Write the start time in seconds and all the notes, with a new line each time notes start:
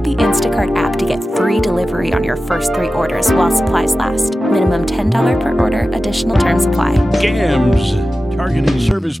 Already playing: A#1 C4 D4 F4 G#4, downlifter
0.18 D#1 A#3 D4 F4
0.23 G4
0.59 D#1
0.79 A#3 D4 F4
0.84 G4
1.34 A#3 D4 F4
1.38 A4
1.58 D#1
2.13 D#1 A4
2.51 D5 F5
2.74 C5 D#5
3.12 A#4 D5
3.26 F1 A3 C4 D#4
3.30 G4
3.67 F1
4.06 C5
4.41 A3 C4 D#4
4.46 F4
4.52 G4
4.66 F1
5.05 C3
5.18 A3 C4 D#4
5.22 F4
5.32 F1
5.59 F1 C5
5.82 F1
6.34 A#1 G3 C4 D4, kick, closed hi-hat
6.38 F4
6.58 closed hi-hat
6.74 closed hi-hat
6.94 A#1 G3 C4 D4, kick, closed hi-hat
6.99 F4
7.11 D5, snare, closed hi-hat
7.35 F5, closed hi-hat
7.49 G3 C4 D4, closed hi-hat
7.54 G4
7.73 A#1, kick, closed hi-hat
7.89 closed hi-hat
8.12 closed hi-hat
8.49 closed hi-hat
8.66 snare, closed hi-hat
8.88 closed hi-hat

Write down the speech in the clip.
the Instacart app to get free delivery on your first three orders while supplies last. Minimum $10 per order, additional term supply. Scams targeting service